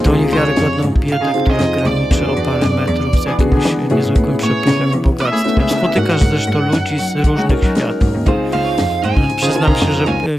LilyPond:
<<
  \new Staff \with { instrumentName = "Lead electric guitar" } { \time 4/4 \key des \major \tempo 4 = 117 r8 des''4 r8 f''8. ees''8. d''8~ | d''2~ d''8 r4. | r8 cis''4 r8 e''8. e''8. ges''8~ | ges''2~ ges''8 r4. |
r8 f''4 aes''4 bes''4 aes''8 | }
  \new Staff \with { instrumentName = "Clean electric guitar" } { \time 4/4 \key des \major r1 | r1 | r1 | r1 |
<ees' f' c''>16 r16 <ees' f' c''>16 <ees' f' des''>16 r8 <ees' f' c''>16 r8 <ees' f' c''>16 r4 <ees' f' des''>16 r16 | }
  \new Staff \with { instrumentName = "Horn section" } { \time 4/4 \key des \major r2 r16 <ees' f' aes'>16 r16 <ees' f' aes'>8. r8 | r2 r16 <b d' gis'>16 r16 <b d' gis'>8. r8 | r2 r16 <cis' e' gis'>16 r16 <cis' e' gis'>8. r8 | r2 r16 <des' ees' ges'>16 r16 <des' ees' ges'>8. r8 |
r2 r16 <ees' f' aes'>16 r16 <ees' f' aes'>8. r8 | }
  \new Staff \with { instrumentName = "Grand piano" } { \time 4/4 \key des \major <c ees' fes' f' aes'>4. r4 <c' ees' f' aes'>4 r8 | <b d' fis' gis'>4. r4 <b d' fis' gis'>4 <ces' cis' e' gis'>8~ | <ces' cis' e' gis'>4 r4. <a ces' cis' e'>4 <des' ees' ges' bes'>8~ | <des' ees' ges' bes'>4 r4. <des' ees' ges' bes'>4 r8 |
<c' ees' f' aes'>4. r4 <c' ees' f' bes'>4 r8 | }
  \new Staff \with { instrumentName = "Cello" } { \clef bass \time 4/4 \key des \major des,8 des,8 f,8 aes,8 des16 des16 r16 c16 f,8 des,8 | e,8 e,8 fis,8 e,8 e16 e16 r16 d16 e16 r16 a,16 gis,16 | a,8 a,8 cis8 e8 a16 a16 r16 gis16 cis8 aes,8 | aes,8 aes,8 ges,8 ges8 aes16 aes16 r16 ges16 aes16 r16 aes,16 ees,16 |
des,8 des,8 f,8 aes,8 des16 des16 r16 c16 f,8 des,8 | }
  \new DrumStaff \with { instrumentName = "Drums" } \drummode { \time 4/4 <hh bd>8 hh8 <hh sn>8 hh16 bd16 hh8 hh16 bd16 <hh sn>8 hh8 | <hh bd>8 hh8 <hh sn>8 hh8 <hh bd>8 <hh bd>16 bd16 <hh sn>16 sn16 hh8 | <hh bd>8 hh8 <hh sn>8 hh16 bd16 hh8 hh16 bd16 <hh sn>8 hh16 sn16 | <hh bd>8 hh8 <hh sn>8 hh8 <hh bd>8 <hh bd>16 bd16 <hh sn>16 sn16 <hho bd>8 |
<hh bd>8 hh8 <hh sn>8 hh16 bd16 hh8 hh16 bd16 <hh sn>8 hh8 | }
>>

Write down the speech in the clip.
tą niewiarygodną biedę, która graniczy o parę metrów z jakimś niezwykłym przepychem i bogactwem. Spotykasz zresztą ludzi z różnych światów. Mm, przyznam się, że e,